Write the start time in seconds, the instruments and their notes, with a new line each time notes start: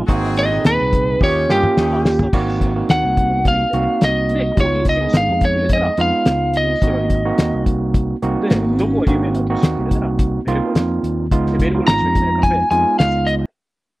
0.06 fingered electric bass G#1, tine electric piano A#3 C4 D#4 F#4, horn section C4 F#4 G#4, kick, closed hi-hat
0.24 snare
0.36 lead electric guitar D#5, closed hi-hat
0.52 tine electric piano A#2 C4 D#4 G#4
0.65 fingered electric bass D#2, lead electric guitar B4, snare, closed hi-hat
0.80 fingered electric bass C2
0.93 kick, closed hi-hat
1.21 fingered electric bass D#2, tine electric piano A#3 C#4 F4 G4, horn section C#4 D#4 G4, lead electric guitar C#5, kick
1.48 fingered electric bass G2, tine electric piano A#3 C#4 F4 G4, horn section C#4 D#4 G4, lead electric guitar G4, snare
1.63 mid tom
1.77 fingered electric bass D#2, horn section C#4 D#4 G4, snare
2.05 snare
2.19 floor tom
2.33 fingered electric bass G#1, tine electric piano A#3 C4 D#4 F#4, kick, crash
2.49 snare
2.61 kick, closed hi-hat
2.76 tine electric piano A#3 C4 D#4 F#4
2.89 fingered electric bass D#2, lead electric guitar F#5, snare, closed hi-hat
3.04 fingered electric bass C2
3.17 kick, closed hi-hat
3.45 lead electric guitar F5, kick, closed hi-hat
3.73 fingered electric bass C2, tine electric piano A#3 C4 D#4 F#4, closed hi-hat
4.01 fingered electric bass C2, lead electric guitar D#5, snare, closed hi-hat
4.29 closed hi-hat
4.57 fingered electric bass C#2, tine electric piano G#3 B3 D#4 F4, lead electric guitar C#5, kick, closed hi-hat
4.85 kick, closed hi-hat
4.89 lead electric guitar D#5
5.00 tine electric piano G#3 B3 D#4 G#4
5.13 fingered electric bass G#1, lead electric guitar F5, snare, closed hi-hat
5.28 fingered electric bass F2
5.41 kick, closed hi-hat
5.45 lead electric guitar C#5
5.69 kick, closed hi-hat
5.73 lead electric guitar D#5
5.97 fingered electric bass F2, tine electric piano G#3 B3 D#4 F4, lead electric guitar F5, closed hi-hat
6.25 fingered electric bass C#2, snare, closed hi-hat
6.54 lead electric guitar D#5, closed hi-hat
6.82 fingered electric bass G#1, tine electric piano A#3 C4 D#4 F#4, kick, closed hi-hat
7.10 kick, closed hi-hat
7.25 tine electric piano A#3 C4 D#4 F#4
7.38 fingered electric bass D#2, snare, closed hi-hat
7.53 fingered electric bass C2
7.66 kick, closed hi-hat
7.94 kick, closed hi-hat
8.22 fingered electric bass C2, tine electric piano A#3 C4 D#4 F#4, closed hi-hat
8.50 fingered electric bass G#1, snare, closed hi-hat
8.79 closed hi-hat
9.07 fingered electric bass G#1, tine electric piano A#3 C4 D#4 F#4, kick, closed hi-hat
9.35 closed hi-hat
9.50 tine electric piano A#3 C4 D#4 F#4
9.63 fingered electric bass D#2, snare, closed hi-hat
9.78 fingered electric bass C2
9.91 kick, closed hi-hat
10.19 kick, closed hi-hat
10.47 fingered electric bass C2, tine electric piano A#3 C4 D#4 F4, closed hi-hat
10.75 fingered electric bass F2, snare, closed hi-hat
11.03 fingered electric bass D#2, closed hi-hat
11.31 fingered electric bass C#2, tine electric piano G#3 B3 D#4 F4, kick, closed hi-hat
11.47 snare
11.59 kick, closed hi-hat
11.74 tine electric piano G#3 B3 D#4 F4
11.87 fingered electric bass G#1, lead electric guitar A#5, snare, closed hi-hat
12.02 fingered electric bass F2
12.15 kick, closed hi-hat
12.43 lead electric guitar G#5, kick, closed hi-hat
12.71 fingered electric bass F2, tine electric piano G#3 B3 D#4 F4, lead electric guitar G#5, closed hi-hat
12.99 fingered electric bass C#2, lead electric guitar F5, snare, closed hi-hat
13.27 lead electric guitar D#5, closed hi-hat